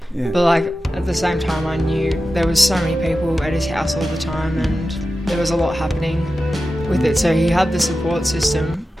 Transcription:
0.25 G4
0.84 C2 C3 G3 C4 D4 E4 A4, kick, floor tom
1.17 E4
1.32 C2, floor tom
1.48 D4 G4, snare
1.79 C2 E4, floor tom
2.11 G3 B4, kick, floor tom
2.43 kick
2.74 D4 C5, snare
3.06 B1 E4, floor tom
3.38 C2 C3 D5, kick, floor tom
3.70 E4
3.85 D2, floor tom
4.01 D4, snare
4.32 C2 E4, floor tom
4.64 G3, kick, floor tom
4.96 G1
5.27 D4 C5, snare
5.59 C2 E4, floor tom
5.90 D2 D3 A3 C4 E4 F#4 B4, kick, floor tom
6.22 E4
6.38 D2 F#4, floor tom
6.53 C4 A4, snare
6.85 D2 F#4, floor tom
7.16 A3 C5, kick, floor tom
7.48 A4, kick
7.79 C4 B4, snare
8.11 C2 F#4, floor tom
8.43 D2 D3 A4, kick, floor tom

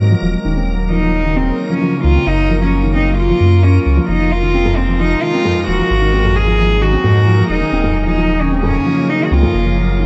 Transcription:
Already playing: G#2 C3 F#3 G#3 A#3 D#4 F#4 A#4
0.11 F3
0.22 D#1 F3
0.45 D#1 C#3 D#3 A#3 D#4 A#4
0.56 C4
0.90 F3 D#4
1.02 F3
1.24 D#3
1.36 C4
1.70 F3 C#4
1.81 F3
2.04 C#2 D#3 F4
2.15 C4
2.27 F#1 D#4 F4
2.49 F3
2.61 F3 C#4
2.83 D#3
2.95 C4 D#4
3.18 F4
3.29 F3
3.40 F#2 A#3
3.63 C#4 F4
3.74 F4
3.86 C#2
3.97 F3
4.08 F1 C3 F3 G#3 D#4
4.20 F3
4.31 F4
4.43 D#3
4.54 C4
4.65 F2
4.77 C4
4.88 F3
4.99 F3 D#4
5.22 D#3 F4
5.34 C4
5.45 F2
5.68 D#1 F3 F#4
5.79 F3
5.90 G#1 F#3 D#4 G#4
6.02 D#3
6.13 C4
6.24 F2
6.36 G#4
6.47 F3
6.58 F3
6.81 D#3 F#4
6.92 C4
7.04 F2 G#2
7.26 F3
7.38 F3
7.49 D#1 D#4
7.61 D#3
7.72 D#1 C#3 A#3 C4
7.84 F2
8.06 F3 D#4
8.18 F3
8.40 D#3 C#4
8.52 C4
8.63 F2 C#4
8.86 F3
8.97 F3
9.09 D#4
9.20 D#3
9.24 F#4
9.31 C#2 C4 F4
9.43 F2
9.54 F#1 F4
9.65 F3
9.77 F3
10.00 D#3

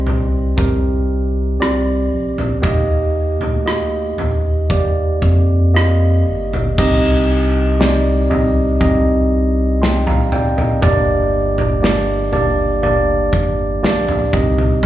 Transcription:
Already playing: C2 C3 C4 G4 C5 D#5
0.07 floor tom
0.57 C2 C4 G4 A#4, kick, floor tom
1.60 C2 C4 G4 D5, cross-stick
2.12 A#1
2.38 floor tom
2.62 D#2 A#3 D#4 G4 D#5, kick, floor tom
3.40 D2, floor tom
3.65 A#3 G4 D#5, cross-stick
4.18 D#2, floor tom
4.69 A#3 G4 D5, kick
5.22 F2, kick
5.74 A#3 G4 D#5, cross-stick
6.27 G1
6.53 floor tom
6.78 C2 C3 C4 D#4 G4 D#5, kick, floor tom, crash
7.79 C4 D#4 G4 D5, snare
8.30 C2 C4 D#4 G4 D#5, floor tom
8.80 C2 C4 D#4 G4 D#5, kick, floor tom
9.82 G5 C6, snare
10.07 F5 A#5, floor tom
10.32 D5 G5, floor tom
10.57 A#4 D#5, floor tom
10.82 G1 G2 A#3 D4 G4 D5, kick, floor tom
11.58 floor tom
11.82 A#3 D4 G4 D5, snare
12.32 G1 A#3 D4 G4 D5, floor tom
12.82 A#3 D4 G4 D5, floor tom
13.33 G1, kick
13.82 A#1 A#3 D4 G4 D5, snare
14.08 floor tom
14.33 C2 C3 C4 D#4 G4 D#5, kick, floor tom
14.58 floor tom

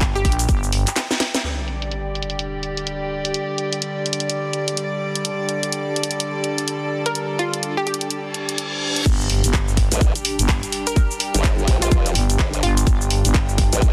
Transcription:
Already playing: G1 G5
0.01 kick, clap, closed hi-hat, cabasa
0.15 G4, cabasa
0.25 A#1 G4, kick, open hi-hat
0.32 closed hi-hat
0.39 closed hi-hat, cabasa
0.49 G1, kick, closed hi-hat, cabasa
0.63 cabasa
0.72 open hi-hat
0.87 clap, closed hi-hat, cabasa
0.96 snare, clap, closed hi-hat, cabasa
1.11 snare, cabasa
1.20 snare, open hi-hat
1.35 snare, closed hi-hat, cabasa
1.44 D3 G3 D4 G4 D5, closed hi-hat, sub drop
1.68 closed hi-hat
1.82 closed hi-hat
1.91 closed hi-hat
2.15 G4, closed hi-hat
2.23 closed hi-hat
2.30 closed hi-hat
2.39 closed hi-hat
2.63 closed hi-hat
2.77 closed hi-hat
2.87 closed hi-hat
3.25 closed hi-hat
3.34 closed hi-hat
3.58 closed hi-hat
3.73 closed hi-hat
3.82 closed hi-hat
4.06 closed hi-hat
4.13 closed hi-hat
4.20 closed hi-hat
4.30 closed hi-hat
4.53 closed hi-hat
4.68 closed hi-hat
4.77 closed hi-hat
5.15 closed hi-hat
5.25 A4, closed hi-hat
5.49 closed hi-hat
5.63 closed hi-hat
5.72 closed hi-hat
5.96 closed hi-hat
6.03 closed hi-hat
6.11 closed hi-hat
6.20 closed hi-hat
6.44 closed hi-hat
6.58 closed hi-hat
6.68 closed hi-hat
7.06 A#4, closed hi-hat
7.15 closed hi-hat
7.39 F4, closed hi-hat
7.54 closed hi-hat
7.63 closed hi-hat
7.77 G4
7.87 G4, closed hi-hat
7.94 closed hi-hat
8.01 closed hi-hat
8.10 closed hi-hat, reverse cymbal
8.34 closed hi-hat
8.49 closed hi-hat
8.58 closed hi-hat
8.96 closed hi-hat
9.06 G1 G3 D4 G4, kick, crash, impact, cabasa
9.20 cabasa
9.30 open hi-hat
9.44 G1, closed hi-hat, cabasa
9.53 kick, clap, cabasa
9.68 cabasa
9.77 kick, open hi-hat
9.92 A1, closed hi-hat, cabasa
10.01 kick, cabasa
10.15 closed hi-hat, cabasa
10.25 open hi-hat
10.39 G1 G5, closed hi-hat, cabasa
10.49 kick, clap, cabasa
10.63 closed hi-hat, cabasa
10.72 open hi-hat
10.87 A#4, closed hi-hat, cabasa
10.96 kick, cabasa
11.11 cabasa
11.20 open hi-hat
11.34 G1, closed hi-hat, cabasa
11.44 kick, clap, cabasa
11.59 cabasa
11.68 A#1, kick, open hi-hat
11.82 F4, closed hi-hat, cabasa
11.92 F1, kick, cabasa
12.06 closed hi-hat, cabasa
12.15 G1, open hi-hat
12.30 closed hi-hat, cabasa
12.39 G1, kick, clap, cabasa
12.54 closed hi-hat, cabasa
12.63 G1 F4, open hi-hat
12.77 closed hi-hat, cabasa
12.87 G1 F4, kick, cabasa
13.01 cabasa
13.11 open hi-hat
13.25 G1, closed hi-hat, cabasa
13.34 kick, clap, cabasa
13.49 cabasa
13.58 kick, open hi-hat
13.73 A1, closed hi-hat, cabasa
13.82 kick, cabasa

